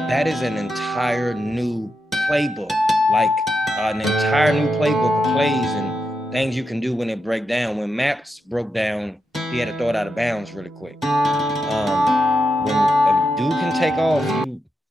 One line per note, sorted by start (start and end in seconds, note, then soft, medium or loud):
0.00 1.89 E3 medium
0.00 1.50 C4 soft
0.00 0.65 C5 medium
0.00 0.71 D5 medium
0.00 1.22 E5 medium
0.31 1.91 E4 soft
0.70 2.29 G4 soft
2.12 3.46 G5 loud
2.70 2.89 A5 loud
2.89 4.06 A5 loud
3.47 4.07 G5 loud
3.67 5.39 E5 medium
4.04 6.40 A2 medium
4.04 4.87 G5 loud
4.46 6.02 E3 medium
4.85 6.41 A3 medium
4.85 5.37 G#5 loud
5.24 6.81 C4 medium
5.37 8.47 A5 loud
5.63 7.22 E4 medium
9.35 11.85 E3 soft
9.35 11.24 E4 medium
11.02 12.65 D3 soft
11.02 11.86 D4 medium
11.25 11.33 E4 medium
11.33 11.39 E4 medium
11.39 11.49 E4 medium
11.49 11.55 E4 soft
11.55 11.62 E4 medium
11.63 11.70 E4 medium
11.71 14.32 E4 medium
11.87 12.69 D4 medium
12.07 13.50 C4 medium
12.66 14.18 D3 soft
12.66 12.88 D4 medium
12.88 14.44 D4 medium
13.51 13.70 C4 medium
13.71 14.44 C4 medium
14.11 14.33 A2 soft
14.16 14.44 C3 soft
14.16 14.44 D3 soft
14.23 14.44 E3 soft
14.23 14.44 G3 soft
14.29 14.44 A3 medium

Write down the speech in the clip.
That is an entire new playbook, like uh, an entire new playbook of plays and things you can do when it break down. When Maps broke down, he had to throw it out of bounds really quick. Um, when a dude can take off, you